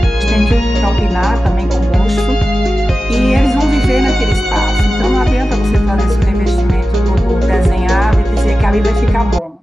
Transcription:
0.00 1.91 A#1 medium
0.00 0.27 G#3 medium
0.00 3.27 A#3 medium
0.00 0.75 C#4 medium
0.00 0.98 F4 medium
0.00 1.94 F4 medium
0.00 1.95 G#4 medium
0.00 2.91 G#4 medium
0.00 0.26 A#4 medium
0.00 1.94 C#5 medium
0.00 0.53 G#5 loud
0.00 kick medium
0.00 closed hi-hat soft
0.16 closed hi-hat soft
0.27 0.41 G#3 medium
0.27 closed hi-hat medium
0.38 closed hi-hat soft
0.51 0.65 A#3 medium
0.51 1.22 A#5 medium
0.51 kick medium
0.51 closed hi-hat soft
0.63 closed hi-hat soft
0.75 0.88 C#4 medium
0.75 closed hi-hat medium
0.86 closed hi-hat soft
0.98 1.12 F4 medium
0.98 kick medium
0.98 closed hi-hat soft
1.10 closed hi-hat soft
1.22 1.45 C#4 medium
1.22 closed hi-hat medium
1.35 closed hi-hat soft
1.46 1.69 F4 medium
1.46 kick medium
1.46 closed hi-hat soft
1.59 closed hi-hat soft
1.70 1.93 C#4 medium
1.70 closed hi-hat medium
1.82 closed hi-hat soft
1.93 5.72 G#1 medium
1.93 2.16 G#3 medium
1.93 5.75 G#3 medium
1.93 2.89 F5 loud
1.93 kick medium
1.93 closed hi-hat medium
2.05 closed hi-hat soft
2.17 2.31 G#4 medium
2.17 closed hi-hat medium
2.29 closed hi-hat soft
2.39 2.64 G#3 medium
2.39 6.88 D#4 medium
2.39 kick medium
2.39 closed hi-hat medium
2.54 closed hi-hat soft
2.65 2.79 F#4 medium
2.65 closed hi-hat medium
2.77 closed hi-hat soft
2.82 5.75 F#4 medium
2.88 3.12 C5 medium
2.88 3.37 D#5 medium
2.88 kick medium
2.88 closed hi-hat medium
2.98 5.75 C5 medium
2.98 closed hi-hat soft
3.12 3.27 G#3 medium
3.12 closed hi-hat medium
3.25 closed hi-hat soft
3.36 3.50 C4 medium
3.36 3.61 F5 medium
3.36 kick medium
3.36 closed hi-hat medium
3.48 closed hi-hat soft
3.59 3.74 D#4 medium
3.59 5.28 F#5 loud
3.59 closed hi-hat medium
3.72 closed hi-hat soft
3.84 3.98 F#4 medium
3.84 kick loud
3.84 closed hi-hat soft
3.96 closed hi-hat soft
4.08 4.31 D#4 medium
4.08 closed hi-hat medium
4.20 closed hi-hat soft
4.32 4.55 F#4 medium
4.32 kick medium
4.32 closed hi-hat soft
4.45 closed hi-hat soft
4.55 4.78 D#4 medium
4.55 closed hi-hat medium
4.67 closed hi-hat soft
4.79 5.02 G#3 medium
4.79 kick medium
4.79 closed hi-hat soft
4.92 closed hi-hat soft
5.03 5.17 F#4 medium
5.03 closed hi-hat medium
5.15 closed hi-hat soft
5.26 5.41 D#4 medium
5.26 5.74 D#5 medium
5.26 kick medium
5.26 closed hi-hat medium
5.39 closed hi-hat soft
5.51 5.73 G#3 medium
5.51 closed hi-hat medium
5.64 closed hi-hat soft
5.74 9.39 A#1 medium
5.74 5.97 G#3 medium
5.74 9.39 A#3 medium
5.74 5.79 G#4 medium
5.74 kick medium
5.74 closed hi-hat medium
5.84 9.39 F4 medium
5.84 5.93 G#4 medium
5.84 closed hi-hat soft
5.98 6.12 G#4 medium
5.98 6.05 F5 medium
5.98 closed hi-hat medium
6.10 6.14 A#4 medium
6.10 closed hi-hat soft
6.21 6.45 G#3 medium
6.21 9.39 C#5 medium
6.21 kick loud
6.21 closed hi-hat medium
6.34 6.38 G#4 medium
6.34 closed hi-hat soft
6.46 6.60 F4 medium
6.46 6.53 G#4 medium
6.46 closed hi-hat medium
6.58 6.64 F5 medium
6.58 closed hi-hat soft
6.70 9.39 G#4 medium
6.70 6.92 A#4 medium
6.70 6.74 A#4 medium
6.70 kick medium
6.70 closed hi-hat medium
6.82 closed hi-hat soft
6.94 7.07 G#3 medium
6.94 6.98 G#4 medium
6.94 closed hi-hat medium
7.06 7.12 G#4 medium
7.06 closed hi-hat soft
7.17 7.31 A#3 medium
7.17 7.24 F5 medium
7.17 kick medium
7.17 closed hi-hat soft
7.29 7.33 A#4 medium
7.29 closed hi-hat soft
7.41 7.55 C#4 medium
7.41 closed hi-hat medium
7.53 7.57 G#4 medium
7.53 closed hi-hat soft
7.65 7.79 F4 medium
7.65 7.72 G#4 medium
7.65 kick medium
7.65 closed hi-hat medium
7.77 7.84 F5 medium
7.77 closed hi-hat soft
7.88 8.12 C#4 medium
7.88 7.93 A#4 medium
7.88 closed hi-hat medium
8.01 closed hi-hat soft
8.12 8.36 F4 medium
8.12 8.17 G#4 loud
8.12 kick medium
8.12 closed hi-hat medium
8.25 8.31 G#4 medium
8.25 closed hi-hat soft
8.37 8.59 C#4 medium
8.37 8.43 F5 medium
8.37 closed hi-hat medium
8.48 8.53 A#4 medium
8.48 closed hi-hat soft
8.60 8.83 G#3 medium
8.60 kick loud
8.60 closed hi-hat soft
8.73 8.76 G#4 loud
8.73 closed hi-hat soft
8.84 8.98 G#4 medium
8.84 8.91 G#4 medium
8.84 closed hi-hat medium
8.96 9.03 F5 medium
8.96 closed hi-hat soft
9.08 9.31 G#3 medium
9.08 9.12 A#4 medium
9.08 kick medium
9.08 closed hi-hat medium
9.20 closed hi-hat soft
9.32 9.39 F4 medium
9.32 9.36 G#4 medium
9.32 closed hi-hat medium

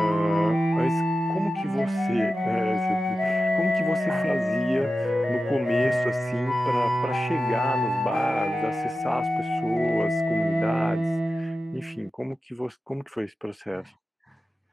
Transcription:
0.00 1.52 E3 medium
0.00 0.13 B5 medium
0.12 0.29 C6 medium
0.29 0.51 B5 medium
0.52 0.74 G5 medium
0.73 1.55 A5 medium
1.56 2.35 G3 medium
1.56 1.62 G5 medium
1.77 1.83 E5 medium
1.97 2.16 F#5 medium
2.17 2.35 E5 medium
2.35 4.78 F#3 medium
2.35 3.16 F#5 medium
3.18 4.01 E5 medium
4.00 4.83 D#5 medium
4.82 5.62 A#2 medium
4.82 5.06 C#5 medium
5.05 5.25 B4 medium
5.24 5.43 D#5 medium
5.45 5.64 C#5 medium
5.65 8.13 B2 medium
5.65 6.17 D#5 medium
6.48 7.04 B5 medium
7.12 7.29 G5 medium
7.30 8.10 A5 medium
8.11 8.96 D#3 medium
8.11 8.55 G5 medium
8.53 8.93 F#5 medium
8.93 12.08 E3 medium
8.93 9.78 F#5 medium
9.77 11.44 E5 medium

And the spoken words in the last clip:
mas como que você, é, como que você fazia no começo assim para chegar nos bairros, acessar as pessoas, comunidades, enfim, como que você, como que foi esse processo?